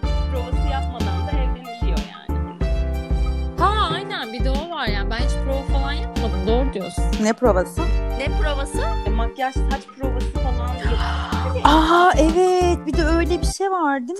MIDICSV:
0, 0, Header, 1, 5, 480
1, 0, Start_track
1, 0, Key_signature, -1, "minor"
1, 0, Tempo, 645161
1, 24, Time_signature, 4, 2, 24, 8
1, 10071, End_track
2, 0, Start_track
2, 0, Title_t, "Violin section"
2, 0, Program_c, 0, 48
2, 26, Note_on_c, 0, 74, 105
2, 136, Note_off_c, 0, 74, 0
2, 265, Note_on_c, 0, 77, 80
2, 375, Note_off_c, 0, 77, 0
2, 393, Note_on_c, 0, 77, 83
2, 601, Note_off_c, 0, 77, 0
2, 745, Note_on_c, 0, 79, 83
2, 954, Note_off_c, 0, 79, 0
2, 1225, Note_on_c, 0, 77, 79
2, 1335, Note_off_c, 0, 77, 0
2, 1944, Note_on_c, 0, 76, 100
2, 2055, Note_off_c, 0, 76, 0
2, 2185, Note_on_c, 0, 79, 78
2, 2296, Note_off_c, 0, 79, 0
2, 2312, Note_on_c, 0, 79, 90
2, 2521, Note_off_c, 0, 79, 0
2, 2665, Note_on_c, 0, 81, 80
2, 2874, Note_off_c, 0, 81, 0
2, 3144, Note_on_c, 0, 79, 81
2, 3255, Note_off_c, 0, 79, 0
2, 3864, Note_on_c, 0, 74, 105
2, 3975, Note_off_c, 0, 74, 0
2, 4103, Note_on_c, 0, 77, 80
2, 4214, Note_off_c, 0, 77, 0
2, 4231, Note_on_c, 0, 77, 84
2, 4440, Note_off_c, 0, 77, 0
2, 4583, Note_on_c, 0, 79, 87
2, 4793, Note_off_c, 0, 79, 0
2, 5064, Note_on_c, 0, 77, 81
2, 5175, Note_off_c, 0, 77, 0
2, 5784, Note_on_c, 0, 76, 102
2, 5895, Note_off_c, 0, 76, 0
2, 6024, Note_on_c, 0, 79, 79
2, 6135, Note_off_c, 0, 79, 0
2, 6152, Note_on_c, 0, 79, 87
2, 6361, Note_off_c, 0, 79, 0
2, 6504, Note_on_c, 0, 81, 81
2, 6713, Note_off_c, 0, 81, 0
2, 6983, Note_on_c, 0, 79, 78
2, 7094, Note_off_c, 0, 79, 0
2, 7704, Note_on_c, 0, 74, 104
2, 7815, Note_off_c, 0, 74, 0
2, 7944, Note_on_c, 0, 77, 80
2, 8055, Note_off_c, 0, 77, 0
2, 8071, Note_on_c, 0, 77, 80
2, 8280, Note_off_c, 0, 77, 0
2, 8425, Note_on_c, 0, 79, 86
2, 8634, Note_off_c, 0, 79, 0
2, 8904, Note_on_c, 0, 77, 78
2, 9015, Note_off_c, 0, 77, 0
2, 9624, Note_on_c, 0, 76, 102
2, 9735, Note_off_c, 0, 76, 0
2, 9864, Note_on_c, 0, 79, 80
2, 9975, Note_off_c, 0, 79, 0
2, 9992, Note_on_c, 0, 79, 89
2, 10071, Note_off_c, 0, 79, 0
2, 10071, End_track
3, 0, Start_track
3, 0, Title_t, "Grand piano"
3, 0, Program_c, 1, 0
3, 22, Note_on_c, 1, 53, 96
3, 25, Note_on_c, 1, 62, 86
3, 27, Note_on_c, 1, 69, 104
3, 360, Note_off_c, 1, 53, 0
3, 361, Note_off_c, 1, 62, 0
3, 362, Note_off_c, 1, 69, 0
3, 389, Note_on_c, 1, 53, 77
3, 391, Note_on_c, 1, 62, 69
3, 393, Note_on_c, 1, 69, 86
3, 716, Note_off_c, 1, 53, 0
3, 717, Note_off_c, 1, 62, 0
3, 718, Note_off_c, 1, 69, 0
3, 742, Note_on_c, 1, 53, 74
3, 744, Note_on_c, 1, 62, 69
3, 746, Note_on_c, 1, 69, 80
3, 965, Note_off_c, 1, 53, 0
3, 966, Note_off_c, 1, 62, 0
3, 967, Note_off_c, 1, 69, 0
3, 982, Note_on_c, 1, 53, 91
3, 984, Note_on_c, 1, 62, 85
3, 987, Note_on_c, 1, 69, 99
3, 1128, Note_off_c, 1, 53, 0
3, 1129, Note_off_c, 1, 62, 0
3, 1131, Note_off_c, 1, 69, 0
3, 1349, Note_on_c, 1, 53, 70
3, 1351, Note_on_c, 1, 62, 67
3, 1354, Note_on_c, 1, 69, 82
3, 1484, Note_off_c, 1, 53, 0
3, 1485, Note_off_c, 1, 62, 0
3, 1486, Note_off_c, 1, 69, 0
3, 1702, Note_on_c, 1, 53, 78
3, 1704, Note_on_c, 1, 62, 70
3, 1707, Note_on_c, 1, 69, 84
3, 1849, Note_off_c, 1, 53, 0
3, 1850, Note_off_c, 1, 62, 0
3, 1851, Note_off_c, 1, 69, 0
3, 1941, Note_on_c, 1, 52, 97
3, 1943, Note_on_c, 1, 60, 85
3, 1945, Note_on_c, 1, 67, 101
3, 2279, Note_off_c, 1, 52, 0
3, 2280, Note_off_c, 1, 60, 0
3, 2281, Note_off_c, 1, 67, 0
3, 2307, Note_on_c, 1, 52, 77
3, 2310, Note_on_c, 1, 60, 69
3, 2312, Note_on_c, 1, 67, 82
3, 2635, Note_off_c, 1, 52, 0
3, 2636, Note_off_c, 1, 60, 0
3, 2637, Note_off_c, 1, 67, 0
3, 2662, Note_on_c, 1, 52, 77
3, 2664, Note_on_c, 1, 60, 70
3, 2667, Note_on_c, 1, 67, 85
3, 2885, Note_off_c, 1, 52, 0
3, 2886, Note_off_c, 1, 60, 0
3, 2887, Note_off_c, 1, 67, 0
3, 2900, Note_on_c, 1, 52, 91
3, 2903, Note_on_c, 1, 60, 83
3, 2905, Note_on_c, 1, 67, 100
3, 3048, Note_off_c, 1, 52, 0
3, 3049, Note_off_c, 1, 60, 0
3, 3050, Note_off_c, 1, 67, 0
3, 3268, Note_on_c, 1, 52, 72
3, 3271, Note_on_c, 1, 60, 69
3, 3273, Note_on_c, 1, 67, 86
3, 3403, Note_off_c, 1, 52, 0
3, 3404, Note_off_c, 1, 60, 0
3, 3405, Note_off_c, 1, 67, 0
3, 3622, Note_on_c, 1, 52, 79
3, 3624, Note_on_c, 1, 60, 71
3, 3626, Note_on_c, 1, 67, 86
3, 3769, Note_off_c, 1, 52, 0
3, 3769, Note_off_c, 1, 60, 0
3, 3771, Note_off_c, 1, 67, 0
3, 3862, Note_on_c, 1, 53, 90
3, 3864, Note_on_c, 1, 62, 85
3, 3866, Note_on_c, 1, 70, 102
3, 4199, Note_off_c, 1, 53, 0
3, 4200, Note_off_c, 1, 62, 0
3, 4202, Note_off_c, 1, 70, 0
3, 4228, Note_on_c, 1, 53, 74
3, 4230, Note_on_c, 1, 62, 73
3, 4233, Note_on_c, 1, 70, 86
3, 4555, Note_off_c, 1, 53, 0
3, 4556, Note_off_c, 1, 62, 0
3, 4558, Note_off_c, 1, 70, 0
3, 4581, Note_on_c, 1, 53, 77
3, 4583, Note_on_c, 1, 62, 70
3, 4586, Note_on_c, 1, 70, 86
3, 4804, Note_off_c, 1, 53, 0
3, 4805, Note_off_c, 1, 62, 0
3, 4807, Note_off_c, 1, 70, 0
3, 4821, Note_on_c, 1, 53, 90
3, 4823, Note_on_c, 1, 62, 83
3, 4825, Note_on_c, 1, 70, 105
3, 4968, Note_off_c, 1, 53, 0
3, 4969, Note_off_c, 1, 62, 0
3, 4970, Note_off_c, 1, 70, 0
3, 5188, Note_on_c, 1, 53, 78
3, 5189, Note_on_c, 1, 62, 67
3, 5191, Note_on_c, 1, 70, 81
3, 5323, Note_off_c, 1, 53, 0
3, 5324, Note_off_c, 1, 62, 0
3, 5325, Note_off_c, 1, 70, 0
3, 5542, Note_on_c, 1, 53, 76
3, 5544, Note_on_c, 1, 62, 69
3, 5546, Note_on_c, 1, 70, 84
3, 5688, Note_off_c, 1, 53, 0
3, 5690, Note_off_c, 1, 62, 0
3, 5690, Note_off_c, 1, 70, 0
3, 5781, Note_on_c, 1, 55, 97
3, 5783, Note_on_c, 1, 62, 84
3, 5786, Note_on_c, 1, 70, 107
3, 6119, Note_off_c, 1, 55, 0
3, 6120, Note_off_c, 1, 62, 0
3, 6122, Note_off_c, 1, 70, 0
3, 6149, Note_on_c, 1, 55, 74
3, 6151, Note_on_c, 1, 62, 72
3, 6154, Note_on_c, 1, 70, 87
3, 6476, Note_off_c, 1, 55, 0
3, 6477, Note_off_c, 1, 62, 0
3, 6478, Note_off_c, 1, 70, 0
3, 6503, Note_on_c, 1, 55, 76
3, 6506, Note_on_c, 1, 62, 69
3, 6508, Note_on_c, 1, 70, 79
3, 6725, Note_off_c, 1, 55, 0
3, 6727, Note_off_c, 1, 62, 0
3, 6728, Note_off_c, 1, 70, 0
3, 6742, Note_on_c, 1, 55, 89
3, 6744, Note_on_c, 1, 62, 82
3, 6747, Note_on_c, 1, 70, 101
3, 6888, Note_off_c, 1, 55, 0
3, 6890, Note_off_c, 1, 62, 0
3, 6891, Note_off_c, 1, 70, 0
3, 7109, Note_on_c, 1, 55, 73
3, 7111, Note_on_c, 1, 62, 69
3, 7113, Note_on_c, 1, 70, 76
3, 7243, Note_off_c, 1, 55, 0
3, 7244, Note_off_c, 1, 62, 0
3, 7246, Note_off_c, 1, 70, 0
3, 7462, Note_on_c, 1, 55, 75
3, 7464, Note_on_c, 1, 62, 72
3, 7466, Note_on_c, 1, 70, 83
3, 7608, Note_off_c, 1, 55, 0
3, 7609, Note_off_c, 1, 62, 0
3, 7611, Note_off_c, 1, 70, 0
3, 7701, Note_on_c, 1, 53, 91
3, 7704, Note_on_c, 1, 62, 84
3, 7706, Note_on_c, 1, 69, 103
3, 8039, Note_off_c, 1, 53, 0
3, 8040, Note_off_c, 1, 62, 0
3, 8041, Note_off_c, 1, 69, 0
3, 8067, Note_on_c, 1, 53, 77
3, 8070, Note_on_c, 1, 62, 70
3, 8071, Note_on_c, 1, 69, 83
3, 8395, Note_off_c, 1, 53, 0
3, 8396, Note_off_c, 1, 62, 0
3, 8397, Note_off_c, 1, 69, 0
3, 8421, Note_on_c, 1, 53, 74
3, 8423, Note_on_c, 1, 62, 71
3, 8425, Note_on_c, 1, 69, 82
3, 8644, Note_off_c, 1, 53, 0
3, 8645, Note_off_c, 1, 62, 0
3, 8646, Note_off_c, 1, 69, 0
3, 8661, Note_on_c, 1, 53, 87
3, 8664, Note_on_c, 1, 62, 83
3, 8666, Note_on_c, 1, 69, 101
3, 8808, Note_off_c, 1, 53, 0
3, 8809, Note_off_c, 1, 62, 0
3, 8810, Note_off_c, 1, 69, 0
3, 9029, Note_on_c, 1, 53, 73
3, 9032, Note_on_c, 1, 62, 67
3, 9034, Note_on_c, 1, 69, 81
3, 9164, Note_off_c, 1, 53, 0
3, 9165, Note_off_c, 1, 62, 0
3, 9166, Note_off_c, 1, 69, 0
3, 9382, Note_on_c, 1, 53, 78
3, 9384, Note_on_c, 1, 62, 71
3, 9386, Note_on_c, 1, 69, 83
3, 9528, Note_off_c, 1, 53, 0
3, 9530, Note_off_c, 1, 62, 0
3, 9531, Note_off_c, 1, 69, 0
3, 9622, Note_on_c, 1, 52, 93
3, 9624, Note_on_c, 1, 60, 82
3, 9626, Note_on_c, 1, 67, 105
3, 9959, Note_off_c, 1, 52, 0
3, 9961, Note_off_c, 1, 60, 0
3, 9962, Note_off_c, 1, 67, 0
3, 9988, Note_on_c, 1, 52, 79
3, 9991, Note_on_c, 1, 60, 68
3, 9992, Note_on_c, 1, 67, 86
3, 10071, Note_off_c, 1, 52, 0
3, 10071, Note_off_c, 1, 60, 0
3, 10071, Note_off_c, 1, 67, 0
3, 10071, End_track
4, 0, Start_track
4, 0, Title_t, "FM bass"
4, 0, Program_c, 2, 39
4, 24, Note_on_c, 2, 38, 106
4, 312, Note_off_c, 2, 38, 0
4, 391, Note_on_c, 2, 38, 97
4, 668, Note_off_c, 2, 38, 0
4, 745, Note_on_c, 2, 40, 92
4, 933, Note_off_c, 2, 40, 0
4, 1703, Note_on_c, 2, 38, 95
4, 1803, Note_off_c, 2, 38, 0
4, 1944, Note_on_c, 2, 36, 109
4, 2232, Note_off_c, 2, 36, 0
4, 2311, Note_on_c, 2, 36, 100
4, 2588, Note_off_c, 2, 36, 0
4, 2663, Note_on_c, 2, 36, 100
4, 2852, Note_off_c, 2, 36, 0
4, 3623, Note_on_c, 2, 29, 94
4, 3812, Note_off_c, 2, 29, 0
4, 3863, Note_on_c, 2, 34, 108
4, 4152, Note_off_c, 2, 34, 0
4, 4230, Note_on_c, 2, 34, 87
4, 4508, Note_off_c, 2, 34, 0
4, 4585, Note_on_c, 2, 36, 97
4, 4773, Note_off_c, 2, 36, 0
4, 5545, Note_on_c, 2, 34, 91
4, 5644, Note_off_c, 2, 34, 0
4, 5784, Note_on_c, 2, 31, 111
4, 6072, Note_off_c, 2, 31, 0
4, 6150, Note_on_c, 2, 31, 101
4, 6428, Note_off_c, 2, 31, 0
4, 6504, Note_on_c, 2, 31, 99
4, 6692, Note_off_c, 2, 31, 0
4, 7464, Note_on_c, 2, 33, 94
4, 7652, Note_off_c, 2, 33, 0
4, 7704, Note_on_c, 2, 38, 108
4, 7992, Note_off_c, 2, 38, 0
4, 8071, Note_on_c, 2, 38, 96
4, 8348, Note_off_c, 2, 38, 0
4, 8425, Note_on_c, 2, 40, 93
4, 8613, Note_off_c, 2, 40, 0
4, 9385, Note_on_c, 2, 38, 96
4, 9484, Note_off_c, 2, 38, 0
4, 9624, Note_on_c, 2, 36, 110
4, 9913, Note_off_c, 2, 36, 0
4, 9991, Note_on_c, 2, 36, 96
4, 10071, Note_off_c, 2, 36, 0
4, 10071, End_track
5, 0, Start_track
5, 0, Title_t, "Drums"
5, 24, Note_on_c, 9, 36, 114
5, 26, Note_on_c, 9, 76, 73
5, 98, Note_off_c, 9, 36, 0
5, 101, Note_off_c, 9, 76, 0
5, 265, Note_on_c, 9, 69, 80
5, 340, Note_off_c, 9, 69, 0
5, 391, Note_on_c, 9, 36, 97
5, 465, Note_off_c, 9, 36, 0
5, 505, Note_on_c, 9, 76, 71
5, 580, Note_off_c, 9, 76, 0
5, 745, Note_on_c, 9, 69, 73
5, 746, Note_on_c, 9, 38, 106
5, 819, Note_off_c, 9, 69, 0
5, 820, Note_off_c, 9, 38, 0
5, 869, Note_on_c, 9, 76, 77
5, 943, Note_off_c, 9, 76, 0
5, 986, Note_on_c, 9, 36, 99
5, 1060, Note_off_c, 9, 36, 0
5, 1224, Note_on_c, 9, 69, 67
5, 1224, Note_on_c, 9, 76, 66
5, 1298, Note_off_c, 9, 69, 0
5, 1298, Note_off_c, 9, 76, 0
5, 1352, Note_on_c, 9, 36, 93
5, 1426, Note_off_c, 9, 36, 0
5, 1464, Note_on_c, 9, 38, 107
5, 1539, Note_off_c, 9, 38, 0
5, 1593, Note_on_c, 9, 76, 69
5, 1668, Note_off_c, 9, 76, 0
5, 1703, Note_on_c, 9, 69, 73
5, 1778, Note_off_c, 9, 69, 0
5, 1944, Note_on_c, 9, 36, 110
5, 1946, Note_on_c, 9, 76, 75
5, 2019, Note_off_c, 9, 36, 0
5, 2020, Note_off_c, 9, 76, 0
5, 2186, Note_on_c, 9, 69, 81
5, 2260, Note_off_c, 9, 69, 0
5, 2311, Note_on_c, 9, 36, 101
5, 2385, Note_off_c, 9, 36, 0
5, 2425, Note_on_c, 9, 76, 73
5, 2499, Note_off_c, 9, 76, 0
5, 2664, Note_on_c, 9, 69, 71
5, 2739, Note_off_c, 9, 69, 0
5, 2788, Note_on_c, 9, 76, 80
5, 2862, Note_off_c, 9, 76, 0
5, 3143, Note_on_c, 9, 69, 68
5, 3143, Note_on_c, 9, 76, 67
5, 3218, Note_off_c, 9, 69, 0
5, 3218, Note_off_c, 9, 76, 0
5, 3271, Note_on_c, 9, 36, 93
5, 3346, Note_off_c, 9, 36, 0
5, 3384, Note_on_c, 9, 38, 108
5, 3458, Note_off_c, 9, 38, 0
5, 3513, Note_on_c, 9, 76, 70
5, 3587, Note_off_c, 9, 76, 0
5, 3623, Note_on_c, 9, 69, 75
5, 3697, Note_off_c, 9, 69, 0
5, 3864, Note_on_c, 9, 36, 117
5, 3865, Note_on_c, 9, 76, 74
5, 3938, Note_off_c, 9, 36, 0
5, 3940, Note_off_c, 9, 76, 0
5, 4105, Note_on_c, 9, 69, 77
5, 4180, Note_off_c, 9, 69, 0
5, 4230, Note_on_c, 9, 36, 100
5, 4305, Note_off_c, 9, 36, 0
5, 4344, Note_on_c, 9, 76, 74
5, 4419, Note_off_c, 9, 76, 0
5, 4584, Note_on_c, 9, 69, 73
5, 4585, Note_on_c, 9, 38, 106
5, 4659, Note_off_c, 9, 38, 0
5, 4659, Note_off_c, 9, 69, 0
5, 4708, Note_on_c, 9, 76, 74
5, 4782, Note_off_c, 9, 76, 0
5, 4825, Note_on_c, 9, 36, 97
5, 4900, Note_off_c, 9, 36, 0
5, 5064, Note_on_c, 9, 69, 70
5, 5064, Note_on_c, 9, 76, 68
5, 5138, Note_off_c, 9, 69, 0
5, 5138, Note_off_c, 9, 76, 0
5, 5191, Note_on_c, 9, 36, 92
5, 5266, Note_off_c, 9, 36, 0
5, 5303, Note_on_c, 9, 38, 113
5, 5378, Note_off_c, 9, 38, 0
5, 5433, Note_on_c, 9, 76, 69
5, 5508, Note_off_c, 9, 76, 0
5, 5544, Note_on_c, 9, 69, 73
5, 5619, Note_off_c, 9, 69, 0
5, 5784, Note_on_c, 9, 36, 112
5, 5786, Note_on_c, 9, 76, 72
5, 5858, Note_off_c, 9, 36, 0
5, 5861, Note_off_c, 9, 76, 0
5, 6026, Note_on_c, 9, 69, 80
5, 6100, Note_off_c, 9, 69, 0
5, 6151, Note_on_c, 9, 36, 97
5, 6225, Note_off_c, 9, 36, 0
5, 6265, Note_on_c, 9, 76, 71
5, 6340, Note_off_c, 9, 76, 0
5, 6505, Note_on_c, 9, 69, 71
5, 6579, Note_off_c, 9, 69, 0
5, 6628, Note_on_c, 9, 76, 79
5, 6703, Note_off_c, 9, 76, 0
5, 6745, Note_on_c, 9, 36, 97
5, 6819, Note_off_c, 9, 36, 0
5, 6984, Note_on_c, 9, 69, 67
5, 7058, Note_off_c, 9, 69, 0
5, 7111, Note_on_c, 9, 36, 90
5, 7185, Note_off_c, 9, 36, 0
5, 7224, Note_on_c, 9, 37, 86
5, 7224, Note_on_c, 9, 38, 106
5, 7298, Note_off_c, 9, 37, 0
5, 7298, Note_off_c, 9, 38, 0
5, 7353, Note_on_c, 9, 76, 72
5, 7427, Note_off_c, 9, 76, 0
5, 7463, Note_on_c, 9, 69, 72
5, 7538, Note_off_c, 9, 69, 0
5, 7592, Note_on_c, 9, 38, 69
5, 7666, Note_off_c, 9, 38, 0
5, 7704, Note_on_c, 9, 36, 115
5, 7704, Note_on_c, 9, 42, 76
5, 7705, Note_on_c, 9, 76, 74
5, 7778, Note_off_c, 9, 36, 0
5, 7779, Note_off_c, 9, 42, 0
5, 7780, Note_off_c, 9, 76, 0
5, 7943, Note_on_c, 9, 42, 54
5, 7944, Note_on_c, 9, 69, 77
5, 8017, Note_off_c, 9, 42, 0
5, 8019, Note_off_c, 9, 69, 0
5, 8071, Note_on_c, 9, 36, 98
5, 8145, Note_off_c, 9, 36, 0
5, 8184, Note_on_c, 9, 76, 70
5, 8185, Note_on_c, 9, 42, 76
5, 8258, Note_off_c, 9, 76, 0
5, 8259, Note_off_c, 9, 42, 0
5, 8423, Note_on_c, 9, 69, 72
5, 8425, Note_on_c, 9, 38, 109
5, 8425, Note_on_c, 9, 42, 55
5, 8498, Note_off_c, 9, 69, 0
5, 8499, Note_off_c, 9, 42, 0
5, 8500, Note_off_c, 9, 38, 0
5, 8547, Note_on_c, 9, 76, 76
5, 8622, Note_off_c, 9, 76, 0
5, 8665, Note_on_c, 9, 36, 95
5, 8666, Note_on_c, 9, 42, 78
5, 8739, Note_off_c, 9, 36, 0
5, 8740, Note_off_c, 9, 42, 0
5, 8902, Note_on_c, 9, 69, 70
5, 8902, Note_on_c, 9, 76, 68
5, 8903, Note_on_c, 9, 42, 53
5, 8977, Note_off_c, 9, 69, 0
5, 8977, Note_off_c, 9, 76, 0
5, 8978, Note_off_c, 9, 42, 0
5, 9031, Note_on_c, 9, 36, 89
5, 9106, Note_off_c, 9, 36, 0
5, 9144, Note_on_c, 9, 38, 106
5, 9145, Note_on_c, 9, 42, 73
5, 9219, Note_off_c, 9, 38, 0
5, 9220, Note_off_c, 9, 42, 0
5, 9273, Note_on_c, 9, 76, 69
5, 9348, Note_off_c, 9, 76, 0
5, 9383, Note_on_c, 9, 69, 72
5, 9385, Note_on_c, 9, 42, 56
5, 9458, Note_off_c, 9, 69, 0
5, 9459, Note_off_c, 9, 42, 0
5, 9624, Note_on_c, 9, 36, 109
5, 9625, Note_on_c, 9, 42, 75
5, 9626, Note_on_c, 9, 76, 71
5, 9699, Note_off_c, 9, 36, 0
5, 9699, Note_off_c, 9, 42, 0
5, 9700, Note_off_c, 9, 76, 0
5, 9863, Note_on_c, 9, 42, 51
5, 9865, Note_on_c, 9, 69, 79
5, 9937, Note_off_c, 9, 42, 0
5, 9939, Note_off_c, 9, 69, 0
5, 9991, Note_on_c, 9, 36, 102
5, 10065, Note_off_c, 9, 36, 0
5, 10071, End_track
0, 0, End_of_file